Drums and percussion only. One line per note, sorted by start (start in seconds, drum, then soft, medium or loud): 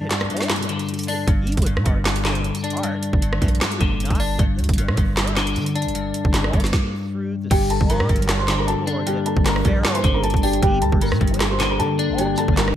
0.11 snare medium
0.11 clap medium
0.11 closed hi-hat medium
0.21 cross-stick loud
0.30 closed hi-hat soft
0.37 snare medium
0.37 closed hi-hat medium
0.43 closed hi-hat medium
0.50 snare loud
0.50 clap medium
0.50 closed hi-hat soft
0.56 closed hi-hat medium
0.63 closed hi-hat medium
0.69 closed hi-hat medium
0.79 closed hi-hat soft
0.89 closed hi-hat medium
0.94 closed hi-hat medium
0.99 closed hi-hat medium
1.03 closed hi-hat medium
1.08 open hi-hat medium
1.27 kick loud
1.27 closed hi-hat medium
1.47 closed hi-hat soft
1.52 closed hi-hat medium
1.57 kick loud
1.57 closed hi-hat medium
1.62 closed hi-hat medium
1.66 closed hi-hat medium
1.77 cross-stick loud
1.86 kick loud
1.86 closed hi-hat medium
2.05 snare loud
2.05 clap medium
2.05 closed hi-hat soft
2.16 closed hi-hat medium
2.25 snare loud
2.25 clap medium
2.25 closed hi-hat medium
2.35 closed hi-hat medium
2.44 closed hi-hat soft
2.55 closed hi-hat medium
2.64 closed hi-hat medium
2.70 closed hi-hat medium
2.77 closed hi-hat medium
2.83 closed hi-hat medium
3.03 closed hi-hat medium
3.13 kick loud
3.22 closed hi-hat medium
3.33 cross-stick loud
3.42 kick medium
3.42 closed hi-hat medium
3.48 closed hi-hat medium
3.55 closed hi-hat medium
3.61 snare loud
3.61 clap medium
3.61 closed hi-hat medium
3.72 closed hi-hat medium
3.81 kick loud
3.81 closed hi-hat medium
4.00 closed hi-hat medium
4.05 closed hi-hat medium
4.10 kick loud
4.10 closed hi-hat medium
4.15 closed hi-hat soft
4.20 open hi-hat medium
4.39 kick loud
4.39 closed hi-hat medium
4.59 closed hi-hat soft
4.64 closed hi-hat medium
4.69 kick loud
4.69 closed hi-hat medium
4.74 closed hi-hat medium
4.78 closed hi-hat medium
4.88 cross-stick loud
4.97 kick medium
4.97 closed hi-hat medium
5.17 snare loud
5.17 clap medium
5.17 closed hi-hat soft
5.27 closed hi-hat medium
5.37 snare loud
5.37 clap medium
5.37 closed hi-hat medium
5.47 closed hi-hat medium
5.56 closed hi-hat soft
5.66 closed hi-hat medium
5.75 closed hi-hat medium
5.82 closed hi-hat medium
5.88 closed hi-hat medium
5.95 closed hi-hat medium
6.14 closed hi-hat medium
6.25 kick loud
6.34 snare medium
6.34 clap medium
6.34 closed hi-hat medium
6.44 cross-stick loud
6.53 kick loud
6.53 closed hi-hat soft
6.60 snare medium
6.60 closed hi-hat medium
6.66 closed hi-hat medium
6.73 kick loud
6.73 snare medium
7.51 kick loud
7.51 closed hi-hat medium
7.51 crash loud
7.70 closed hi-hat medium
7.81 kick loud
7.90 closed hi-hat medium
8.00 cross-stick loud
8.09 kick loud
8.09 closed hi-hat soft
8.16 closed hi-hat medium
8.22 closed hi-hat medium
8.29 cross-stick medium
8.29 snare loud
8.29 clap medium
8.29 closed hi-hat medium
8.48 snare loud
8.48 clap medium
8.48 closed hi-hat medium
8.68 closed hi-hat medium
8.87 closed hi-hat medium
9.07 closed hi-hat medium
9.26 closed hi-hat medium
9.37 kick loud
9.46 snare loud
9.46 clap medium
9.46 closed hi-hat medium
9.56 cross-stick loud
9.65 kick loud
9.65 closed hi-hat medium
9.85 cross-stick medium
9.85 snare loud
9.85 clap medium
9.85 closed hi-hat soft
9.95 closed hi-hat medium
10.04 kick loud
10.04 closed hi-hat medium
10.24 closed hi-hat medium
10.30 kick loud
10.30 closed hi-hat medium
10.37 closed hi-hat soft
10.43 closed hi-hat soft
10.43 open hi-hat medium
10.53 closed hi-hat medium
10.63 kick loud
10.63 closed hi-hat medium
10.82 closed hi-hat medium
10.92 kick loud
11.01 closed hi-hat medium
11.12 cross-stick loud
11.21 kick loud
11.21 closed hi-hat soft
11.27 closed hi-hat medium
11.34 closed hi-hat medium
11.40 cross-stick medium
11.40 snare loud
11.40 clap medium
11.40 closed hi-hat medium
11.60 snare loud
11.60 clap medium
11.60 closed hi-hat medium
11.80 closed hi-hat medium
11.99 closed hi-hat medium
12.18 closed hi-hat medium
12.38 closed hi-hat medium
12.48 kick loud
12.57 snare loud
12.57 clap medium
12.57 closed hi-hat medium
12.68 cross-stick loud